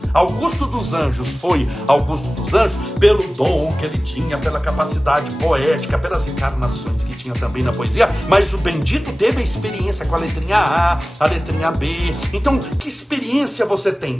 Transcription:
0.03 A1 F#3 A3 C#4 E4 A4, kick, tambourine
0.17 tambourine
0.28 A1 B4, open hi-hat
0.41 A1 F#3 A3 C#4 E4 A4 D#5, tambourine
0.52 A1, kick, clap
0.66 tambourine
0.76 F#3 A3 C#4 E4 A4, open hi-hat
0.91 tambourine
1.01 A2, kick, tambourine
1.14 C#2 F#3 A3 C#4 E4 C#5, tambourine
1.26 C#2, clap, open hi-hat
1.39 open hi-hat, tambourine
1.49 F#3 A3 C#4 E4 A4, kick, clap, tambourine
1.63 A1, tambourine
1.74 A2 F#3 A3 C#4 E4 A4, open hi-hat
1.88 F#5, tambourine
1.99 B1 F#3 B3 C#4 E4 A4, kick, tambourine
2.13 tambourine
2.23 B1, open hi-hat
2.36 B1 F#3 B3 C#4 E4 A4, tambourine
2.48 B1, kick, clap, tambourine
2.62 tambourine
2.72 F#3 B3 C#4 E4 A4, open hi-hat
2.86 tambourine
2.96 B2, kick, tambourine
3.10 B1 F#3 B3 C#4 E4 C#5, tambourine
3.21 clap, open hi-hat
3.35 tambourine
3.45 F#3 B3 C#4 E4 A4, kick, clap, tambourine
3.59 tambourine
3.69 F#2 F#3 B3 C#4 E4 A4 C#5, open hi-hat
3.83 tambourine
3.94 B1 F#3 B3 C#4 E4 A4, kick, tambourine
4.08 tambourine
4.19 B1 B4, open hi-hat
4.31 F#3 B3 C#4 E4 A4, tambourine
4.43 B1, kick, clap, tambourine
4.57 tambourine
4.67 F#3 B3 C#4 E4 A4, open hi-hat
4.81 tambourine
4.92 kick, tambourine
5.04 F#3 B3 C#4 E4 C#5, tambourine
5.15 F#3 B3 C#4 E4 G#4 B4, clap, open hi-hat
5.29 G#2 G#4, open hi-hat, tambourine
5.40 G#2, kick, clap, tambourine
5.53 F#3 B3 C#4 E4 A4, tambourine
5.65 open hi-hat
5.78 tambourine
5.89 A1 A3 C#4 E4 A4, kick, tambourine
6.02 tambourine, shaker
6.13 A1, open hi-hat, high conga, shaker
6.26 F#3 A3 C#4 E4 A4, tambourine, shaker
6.37 A1, kick, clap, tambourine, shaker
6.51 tambourine, shaker
6.62 F#3 A3 C#4 E4 A4, open hi-hat, shaker
6.75 tambourine, high conga, shaker
6.87 A2, kick, tambourine
6.99 A1 F#3 A3 C#4 E4 C#5, tambourine, shaker
7.12 clap, open hi-hat
7.24 tambourine, shaker
7.35 F#3 A3 C#4 E4 A4, kick, clap, tambourine
7.48 tambourine, high conga, shaker
7.60 E2 F#3 A3 C#4 E4 A4 C#5, open hi-hat, low conga, shaker
7.73 tambourine, shaker
7.84 A1 F#3 A3 C#4 E4 A4, kick, tambourine
7.97 tambourine, shaker
8.08 A1 B4, open hi-hat, high conga, shaker
8.21 F#3 A3 C#4 E4 A4 D#5, tambourine, shaker
8.33 A1, kick, clap, tambourine
8.45 tambourine, shaker
8.57 F#3 A3 C#4 E4 A4, open hi-hat
8.70 tambourine, high conga, shaker
8.82 A2, kick, tambourine
8.95 C#2 F#3 A3 C#4 E4 C#5, tambourine
9.06 C#2, clap, open hi-hat
9.19 open hi-hat, tambourine
9.30 F#3 A3 C#4 E4 A4, kick, clap, tambourine
9.43 A1, tambourine, high conga, shaker
9.54 A2 F#3 A3 C#4 E4 A4, open hi-hat, low conga, shaker
9.68 F#5, tambourine, shaker
9.79 B1 F#3 B3 C#4 E4 A4, kick, tambourine
9.93 tambourine, shaker
10.03 B1, open hi-hat, high conga, shaker
10.16 F#3 B3 C#4 E4 A4, tambourine, shaker
10.28 B1, kick, clap, tambourine, shaker
10.42 tambourine
10.52 F#3 B3 C#4 E4 A4, open hi-hat, shaker
10.64 tambourine, high conga, shaker
10.76 B2, kick, tambourine, shaker
10.90 B1 F#3 B3 C#4 E4 C#5, tambourine
11.01 clap, open hi-hat, shaker
11.15 tambourine, shaker
11.25 F#3 B3 C#4 E4 A4, kick, clap, tambourine
11.39 tambourine, high conga, shaker
11.50 F#2 F#3 B3 C#4 E4 A4 C#5, open hi-hat, low conga, shaker
11.63 tambourine, shaker
11.74 B1 F#3 B3 C#4 E4 A4, kick, tambourine, shaker
11.88 tambourine, shaker
11.99 B1 B4, open hi-hat, high conga, shaker
12.11 F#3 B3 C#4 E4 A4, tambourine, shaker
12.23 B1, kick, clap, tambourine
12.37 tambourine
12.47 F#3 B3 C#4 E4 A4, open hi-hat, shaker
12.60 tambourine, high conga, shaker
12.72 kick, tambourine, shaker

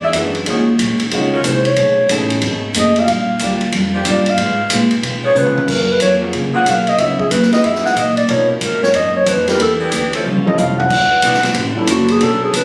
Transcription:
Already playing: E2
0.03 F#3 D4 E4 G#4 E5
0.13 F#2 E3 G#3 D4 E4 F#4 B4, kick, hi-hat pedal, ride
0.35 ride
0.46 D#2 D#3 F#3 G#3 C#4 D#4 F4 F#4 G#4 C#5, kick, ride
0.79 A#1 D#3 G#3 C#4 F#4, kick, hi-hat pedal, ride
0.99 muted upright bass stroke, ride
1.11 C#2 D#3 G#3 C#4 D#4 F4 F#4 C#5, kick, ride
1.33 F#3 C#4 F4 A#4
1.44 C2 D#3 G#3 C#4 F#4 C5, kick, hi-hat pedal, ride
1.65 C#5, ride
1.76 B1 B2 A3 D#4 G#4, kick, ride
2.09 A1 B2 A3 B3 D#4 G#4 A4 C#5, kick, hi-hat pedal, ride
2.30 ride
2.41 G#1 B2 A3 D#4, kick, ride
2.46 G#4
2.74 F#1 B2 A3 D#4 G#4, kick, hi-hat pedal, ride
2.79 D#5
2.96 A#3 D4 F4 G4 D5 F5, ride
3.08 A#1 A#2 G3 D4 F4, kick, ride
3.39 D2 A#2 G3 A#3 D4 F4 G4, kick, hi-hat pedal, ride
3.43 F4 D5
3.61 ride
3.72 F2 A#2 G3 D4 F4, kick, ride
3.94 F3 A#3 D4 G4
4.05 G2 A#2 G3 A#3 D4 F4 G4 D5, kick, hi-hat pedal, ride
4.09 D5
4.26 F5, ride
4.37 G#2 C#3 G#3 B3 F4, kick, ride
4.70 A#2 C#3 G#3 B3 F4, kick, hi-hat pedal, ride
4.91 muted upright bass stroke, ride
5.02 B2 C#3 G#3 B3 F4, kick, ride
5.23 F3 B3 C#4 G#4 C#5
5.35 C#3 G#3 B3 C#4 F4 G#4 B4 C#5, hi-hat pedal, mid tom
5.46 mid tom
5.57 mid tom
5.68 F#2 F#3 A#3 F4 G#4 A#4, kick, crash
5.91 B4
6.00 F2 F#3 A#3 F4 G#4 C#5, kick, hi-hat pedal, ride
6.22 A#3 F4 F#4 G#4 C#5
6.32 C#2 F#3 A#3 F4 G#4, kick, ride
6.54 F#3 A#3 F4 F#4 G#4 C#5 F#5, muted upright bass stroke
6.65 B1 F#3 A#3 F4 G#4, kick, hi-hat pedal, ride
6.70 F5
6.87 D#5, ride
6.98 C#2 C#3 F#3 B3 D#4 E4 F#4 C#5 E5, kick, ride
7.19 G#4, kick
7.30 D#2 C#3 F#3 B3 E4 B4, kick, hi-hat pedal, ride
7.42 snare
7.52 G#3 D#4 E4 F#4 A#4 D#5, snare, ride
7.63 F#2 E3 A#3 D#4 E5, kick, ride
7.75 snare
7.82 E3 A#3 D#4 G#4 F#5, muted upright bass stroke, snare
7.96 F#2 A#2 E3 A#3 D#4 D#5, kick, hi-hat pedal, ride
8.17 D5, ride
8.28 B2 F3 A#3 B3 C#4 D#4 A#4 C#5, kick, ride
8.51 F#4
8.61 G#2 B2 F3 A#3 D#4 A#4, kick, hi-hat pedal, ride
8.83 C#5, snare
8.94 F#2 B2 F3 A#3 D#4 D#5, kick, ride
9.16 C#5
9.26 F2 B2 F3 A#3 D#4 B4, kick, hi-hat pedal, ride
9.47 G3 B3 D4 E4 G4 A#4, snare, ride
9.59 E2 E3 B3 D4 G4 A4, kick, ride
9.79 E3 B3 D4 G4
9.92 D2 E3 B3 D4 G4, kick, hi-hat pedal, ride
10.13 F3 A3 C#4 A4, ride
10.24 C#2 A2 G3 C#4 F4, high tom
10.36 A1
10.46 G1 G3 C4 C#4 F4 A4 D#5, high tom
10.57 C2 A2 G3 C#4 F4 F5, floor tom, hi-hat pedal
10.78 F#5, floor tom
10.90 D2 D3 B3 E4 F#4, kick, crash
11.22 B1 D3 E3 B3 D4 E4 F#4, kick, hi-hat pedal, ride
11.34 snare
11.43 snare, ride
11.54 A1 D3 B3, kick, ride
11.59 E4 F#4
11.76 F#3 B3 D4 E4 A4, muted upright bass stroke
11.87 F#1 D3 B3 E4 F#4, kick, hi-hat pedal, ride
11.91 F#4
12.08 G#4, ride
12.20 B1 F#3 B3 C#4 D4 A4 C#5, kick, ride
12.44 G#4
12.53 C#2 B3 D4 A4 B4 C#5, kick, hi-hat pedal, ride

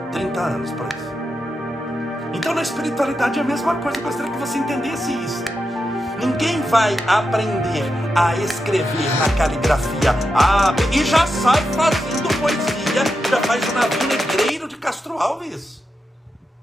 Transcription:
Already playing: A#3 C4 F4 G4 A#4 C5 D5 G5
0.13 D#3 A#3 D#4 G4 D5 G5
0.91 finger snap
2.43 finger snap
3.19 A#3 F4 G4 D5 F5 G5
3.29 D5
3.38 F4
3.48 F4 A5
3.57 F4
3.67 G4
3.76 F5
3.86 D5
3.95 F4, finger snap
4.05 F4 A5
4.14 F4
4.24 G4 A#5
4.33 F5
4.43 D5 A5
4.52 F4
4.62 F4
4.71 F4 F5
4.81 G4
4.90 F5
4.99 D5 G5
5.09 F4
5.18 F4
5.28 F4
5.37 G4
5.46 F5, finger snap
5.56 D5 G5
5.66 F4
5.75 F4 A5
5.84 F4
5.94 G4 G5
6.04 F5
6.13 D5
6.22 A2 C4 F4 A4 D#5 G5
6.32 F4
6.42 F4
6.51 G4 F5
6.61 D#5
6.70 C5
6.79 F4
6.89 F4
6.98 F4, finger snap
7.08 G4 F5
7.17 D#5
7.27 C5 G5
7.36 F4
7.46 F4 F5
7.55 F4
7.65 G4
7.74 C5 D#5
7.84 C5
7.93 F4
8.03 F4 D5
8.12 F4
8.22 G4
8.31 D#5
8.41 C5
8.50 F4, finger snap, reverse cymbal
8.60 F4 D5
8.69 G4
8.79 D#5
8.88 F5
8.98 A4 F5
9.07 G4
9.17 C5
9.24 A#2 G3 C4 D4 F4 A#4 C5 D5, kick, snare, closed hi-hat, riser
9.45 closed hi-hat
9.55 G3 C4 F4 A#4 C5 D5
9.64 kick, snare, closed hi-hat
9.81 A#2 G3 D4 C5, closed hi-hat
10.02 kick, snare, closed hi-hat
10.12 D#5
10.21 closed hi-hat
10.31 F5
10.40 kick, snare, closed hi-hat
10.50 D5
10.59 G3 C4 F4 A#4 G5, closed hi-hat
10.62 closed hi-hat
10.65 closed hi-hat
10.76 A#2 G3 C4 D4 F4 A#4 C5 D5, kick, snare, closed hi-hat
10.80 C5
10.97 closed hi-hat
11.07 G3 C4 F4 A#4 C5 D5
11.16 kick, snare, closed hi-hat
11.33 A#2 G3 D4, closed hi-hat
11.37 C5
11.54 kick, snare, closed hi-hat
11.64 D5
11.73 closed hi-hat
11.83 D#5
11.92 kick, snare, closed hi-hat
12.02 D5
12.11 G3 C4 F4 A#4 G5, closed hi-hat
12.14 closed hi-hat
12.17 closed hi-hat
12.28 D#3 G3 A#3 D4 D#4 G4 A#4 D5, kick, snare, closed hi-hat
12.49 snare, closed hi-hat
12.59 G3 D4 D#4 A#4 C5 D#5
12.68 kick, snare, closed hi-hat
12.85 D#3 A#3 G4, snare, closed hi-hat
12.89 D5
13.04 D#3 G3 A#3 D4 D#4 G4 A#4 D5, kick, snare, closed hi-hat
13.08 D5
13.25 snare, closed hi-hat
13.35 G3 D4 D#4 A#4 C5 D#5
13.44 kick, snare, closed hi-hat
13.61 D#3 A#3 G4, snare, closed hi-hat
13.65 D5, closed hi-hat
13.69 closed hi-hat
13.80 D#3 G3 A#3 D4 D#4 G4 A#4 D5, kick, snare, closed hi-hat
13.84 D5
13.92 snare
14.01 snare, closed hi-hat
14.11 G3 D4 D#4 A#4 C5 D#5, snare
14.18 D#3 G3 A#3 D4 D#4 G4 A#4 D5, kick, snare, closed hi-hat
14.30 snare
14.39 snare, closed hi-hat

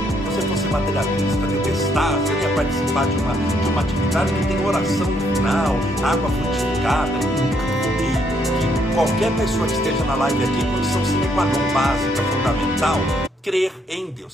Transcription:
Already playing: G3 E4 G4 A4 C5 E5
0.09 D3 G3 B3 D4 G4, kick, mid tom, shaker
0.24 B4, shaker
0.40 G1 D4 G4, shaker
0.56 D4, mid tom, shaker
0.71 D5, kick, shaker
0.87 E4 G4, shaker
1.02 B4, mid tom, shaker
1.18 D4, shaker
1.33 D4, kick, swell, shaker
1.49 B4, mid tom, shaker
1.64 E1 G4, shaker
1.79 G1 D4 B4, shaker
1.95 D4, kick, mid tom, shaker
2.11 D4 D5, shaker
2.26 D4 G4, shaker
2.41 G4 B4, mid tom, shaker
2.56 E1 G3 B3 D4, kick, mid tom, shaker
2.72 B4, shaker
2.87 G4, shaker
3.03 D4 B4, mid tom, shaker
3.19 A3 D4 D5, kick, shaker
3.34 D4 E4, shaker
3.49 B4, mid tom, shaker
3.65 D4 G4, shaker
3.80 G3 D4 B4, kick, shaker
3.96 D4 B4, mid tom, shaker
4.11 D4 G4, shaker
4.27 D4, shaker
4.42 G4 D5, kick, mid tom, shaker
4.58 E4 B4, shaker
4.73 D4 B4, shaker
4.89 D4, mid tom, shaker
5.04 G3 D4, kick, shaker
5.20 G4 B4, shaker
5.35 B1 G4 B4, mid tom, shaker
5.51 D4, shaker
5.66 D4 D5, kick, shaker
5.82 E4, mid tom, shaker
5.97 G4 B4, shaker
6.12 D4 B4, shaker
6.28 B3 D4, kick, mid tom, shaker
6.44 D4 B4, shaker
6.59 G4, shaker
6.75 D4 G4, mid tom, shaker
6.90 B4 D5, kick, shaker
7.06 D4 E4, shaker
7.21 D4 E4 B4, mid tom, shaker
7.37 D4, shaker
7.51 C3 A3 C4 E4 A4, kick, shaker
7.68 C5, mid tom, shaker
7.83 A1 E4 A4, shaker
7.99 E4, shaker
8.14 B3 E5, kick, mid tom, shaker
8.30 G4 A4, shaker
8.45 C5, shaker
8.61 E4, mid tom, shaker
8.76 A3 E4, kick, shaker
8.92 C5, shaker
9.07 A4, mid tom, shaker
9.22 E4 C5, shaker
9.38 A1 E4 E5, kick, shaker
9.53 E4 G4, mid tom, shaker
9.68 C5, shaker
9.84 E4 A4, shaker
9.99 D3 G3 B3 D4 B4, kick, mid tom, shaker
10.15 D4 B4, shaker
10.30 G1 D4 G4, shaker
10.45 D4, mid tom, shaker
10.61 G4 D5, kick, shaker
10.76 E4 B4, shaker
10.92 D4 B4, mid tom, shaker
11.08 D4, shaker
11.23 D4, kick, shaker
11.39 G4 B4, mid tom, shaker
11.54 D2 E4 D5, shaker
11.69 E4 B4, shaker
11.85 D4 D5, kick, mid tom, shaker
12.00 G4 B4, shaker
12.15 G1 C4 E4 D5, shaker
12.31 G4, mid tom, shaker
12.47 E1 D3 B3 D4, kick, mid tom, shaker
12.62 D4 B4, shaker
12.78 G4, shaker
12.93 C4 D4 G4, mid tom, shaker
13.08 B4 D5, kick, shaker
13.24 D4 E4, shaker

